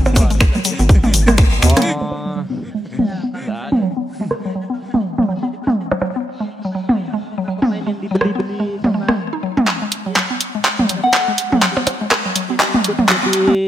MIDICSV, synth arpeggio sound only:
0, 0, Header, 1, 2, 480
1, 0, Start_track
1, 0, Key_signature, 5, "minor"
1, 0, Tempo, 487805
1, 1839, Time_signature, 4, 2, 24, 8
1, 13331, End_track
2, 0, Start_track
2, 0, Title_t, "Synth arpeggio sound"
2, 0, Program_c, 0, 84
2, 60, Note_on_c, 0, 59, 78
2, 83, Note_off_c, 0, 59, 0
2, 299, Note_on_c, 0, 56, 80
2, 323, Note_off_c, 0, 56, 0
2, 539, Note_on_c, 0, 54, 76
2, 598, Note_off_c, 0, 54, 0
2, 638, Note_on_c, 0, 54, 78
2, 694, Note_off_c, 0, 54, 0
2, 779, Note_on_c, 0, 59, 76
2, 803, Note_off_c, 0, 59, 0
2, 1019, Note_on_c, 0, 56, 77
2, 1043, Note_off_c, 0, 56, 0
2, 1259, Note_on_c, 0, 56, 81
2, 1298, Note_off_c, 0, 56, 0
2, 1499, Note_on_c, 0, 51, 81
2, 1538, Note_off_c, 0, 51, 0
2, 1598, Note_on_c, 0, 59, 75
2, 1631, Note_off_c, 0, 59, 0
2, 1738, Note_on_c, 0, 54, 78
2, 1778, Note_off_c, 0, 54, 0
2, 1978, Note_on_c, 0, 56, 75
2, 2002, Note_off_c, 0, 56, 0
2, 2219, Note_on_c, 0, 54, 73
2, 2278, Note_off_c, 0, 54, 0
2, 2318, Note_on_c, 0, 54, 82
2, 2374, Note_off_c, 0, 54, 0
2, 2459, Note_on_c, 0, 59, 69
2, 2483, Note_off_c, 0, 59, 0
2, 2700, Note_on_c, 0, 56, 72
2, 2723, Note_off_c, 0, 56, 0
2, 2940, Note_on_c, 0, 54, 72
2, 2998, Note_off_c, 0, 54, 0
2, 3039, Note_on_c, 0, 54, 69
2, 3094, Note_off_c, 0, 54, 0
2, 3180, Note_on_c, 0, 59, 73
2, 3203, Note_off_c, 0, 59, 0
2, 3420, Note_on_c, 0, 56, 76
2, 3443, Note_off_c, 0, 56, 0
2, 3660, Note_on_c, 0, 54, 70
2, 3718, Note_off_c, 0, 54, 0
2, 3760, Note_on_c, 0, 54, 84
2, 3814, Note_off_c, 0, 54, 0
2, 3900, Note_on_c, 0, 59, 75
2, 3923, Note_off_c, 0, 59, 0
2, 4140, Note_on_c, 0, 56, 74
2, 4163, Note_off_c, 0, 56, 0
2, 4380, Note_on_c, 0, 54, 73
2, 4438, Note_off_c, 0, 54, 0
2, 4479, Note_on_c, 0, 54, 76
2, 4534, Note_off_c, 0, 54, 0
2, 4621, Note_on_c, 0, 59, 73
2, 4643, Note_off_c, 0, 59, 0
2, 4860, Note_on_c, 0, 56, 71
2, 4883, Note_off_c, 0, 56, 0
2, 5100, Note_on_c, 0, 54, 75
2, 5158, Note_off_c, 0, 54, 0
2, 5199, Note_on_c, 0, 54, 81
2, 5254, Note_off_c, 0, 54, 0
2, 5340, Note_on_c, 0, 59, 79
2, 5363, Note_off_c, 0, 59, 0
2, 5580, Note_on_c, 0, 56, 69
2, 5603, Note_off_c, 0, 56, 0
2, 5820, Note_on_c, 0, 54, 76
2, 5878, Note_off_c, 0, 54, 0
2, 5919, Note_on_c, 0, 54, 74
2, 5974, Note_off_c, 0, 54, 0
2, 6060, Note_on_c, 0, 59, 74
2, 6083, Note_off_c, 0, 59, 0
2, 6299, Note_on_c, 0, 56, 73
2, 6323, Note_off_c, 0, 56, 0
2, 6539, Note_on_c, 0, 54, 76
2, 6598, Note_off_c, 0, 54, 0
2, 6639, Note_on_c, 0, 54, 80
2, 6694, Note_off_c, 0, 54, 0
2, 6780, Note_on_c, 0, 59, 73
2, 6803, Note_off_c, 0, 59, 0
2, 7019, Note_on_c, 0, 56, 76
2, 7043, Note_off_c, 0, 56, 0
2, 7259, Note_on_c, 0, 54, 77
2, 7318, Note_off_c, 0, 54, 0
2, 7358, Note_on_c, 0, 54, 74
2, 7414, Note_off_c, 0, 54, 0
2, 7499, Note_on_c, 0, 59, 70
2, 7523, Note_off_c, 0, 59, 0
2, 7739, Note_on_c, 0, 56, 76
2, 7762, Note_off_c, 0, 56, 0
2, 7979, Note_on_c, 0, 54, 75
2, 8038, Note_off_c, 0, 54, 0
2, 8078, Note_on_c, 0, 54, 86
2, 8134, Note_off_c, 0, 54, 0
2, 8218, Note_on_c, 0, 59, 73
2, 8242, Note_off_c, 0, 59, 0
2, 8459, Note_on_c, 0, 56, 75
2, 8482, Note_off_c, 0, 56, 0
2, 8699, Note_on_c, 0, 54, 72
2, 8758, Note_off_c, 0, 54, 0
2, 8799, Note_on_c, 0, 56, 77
2, 8881, Note_off_c, 0, 56, 0
2, 8939, Note_on_c, 0, 56, 99
2, 8962, Note_off_c, 0, 56, 0
2, 9179, Note_on_c, 0, 63, 77
2, 9218, Note_off_c, 0, 63, 0
2, 9278, Note_on_c, 0, 54, 73
2, 9361, Note_off_c, 0, 54, 0
2, 9419, Note_on_c, 0, 56, 70
2, 9443, Note_off_c, 0, 56, 0
2, 9659, Note_on_c, 0, 56, 78
2, 9683, Note_off_c, 0, 56, 0
2, 9899, Note_on_c, 0, 54, 75
2, 9958, Note_off_c, 0, 54, 0
2, 9999, Note_on_c, 0, 54, 83
2, 10054, Note_off_c, 0, 54, 0
2, 10139, Note_on_c, 0, 59, 70
2, 10162, Note_off_c, 0, 59, 0
2, 10378, Note_on_c, 0, 56, 74
2, 10402, Note_off_c, 0, 56, 0
2, 10619, Note_on_c, 0, 54, 76
2, 10678, Note_off_c, 0, 54, 0
2, 10719, Note_on_c, 0, 54, 75
2, 10774, Note_off_c, 0, 54, 0
2, 10859, Note_on_c, 0, 59, 77
2, 10883, Note_off_c, 0, 59, 0
2, 11099, Note_on_c, 0, 56, 78
2, 11123, Note_off_c, 0, 56, 0
2, 11340, Note_on_c, 0, 54, 74
2, 11398, Note_off_c, 0, 54, 0
2, 11439, Note_on_c, 0, 54, 85
2, 11494, Note_off_c, 0, 54, 0
2, 11578, Note_on_c, 0, 59, 75
2, 11602, Note_off_c, 0, 59, 0
2, 11819, Note_on_c, 0, 56, 75
2, 11842, Note_off_c, 0, 56, 0
2, 12058, Note_on_c, 0, 54, 73
2, 12117, Note_off_c, 0, 54, 0
2, 12158, Note_on_c, 0, 54, 75
2, 12214, Note_off_c, 0, 54, 0
2, 12299, Note_on_c, 0, 59, 77
2, 12322, Note_off_c, 0, 59, 0
2, 12539, Note_on_c, 0, 56, 72
2, 12563, Note_off_c, 0, 56, 0
2, 12778, Note_on_c, 0, 54, 76
2, 12837, Note_off_c, 0, 54, 0
2, 12878, Note_on_c, 0, 54, 82
2, 12934, Note_off_c, 0, 54, 0
2, 13018, Note_on_c, 0, 59, 80
2, 13042, Note_off_c, 0, 59, 0
2, 13259, Note_on_c, 0, 56, 77
2, 13282, Note_off_c, 0, 56, 0
2, 13331, End_track
0, 0, End_of_file